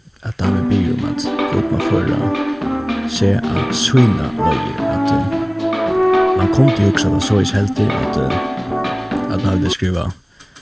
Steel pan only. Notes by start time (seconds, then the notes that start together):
0.43 B3 D4 G4
1.25 B3 D4 G4
1.38 B3 D4 G4
1.79 B3 D4 G4
2.20 B3 D4 G4
2.61 A#3 D#4 G4
3.42 A#3 D#4 G4
3.55 A#3 D#4 G4
3.96 A#3 D#4 G4
4.38 A#3 D#4 A4
4.78 A3 C#4 E4
5.59 A3 C#4 E4
5.72 A3 C#4 E4
6.12 A3 C#4 E4
6.54 A3 C#4 E4
6.94 A3 D4 G4
7.76 A3 D4 G4
7.89 A3 D4 G4
8.03 A3 D4 F#4
8.29 A3 D4 F#4
8.70 A3 D4 F#4
9.11 B3 D4 G4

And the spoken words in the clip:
at David har byr om at god man fører se a syna løyer, at uh, man kom til å huske at det så i helter, at uh, at jeg hadde skrivet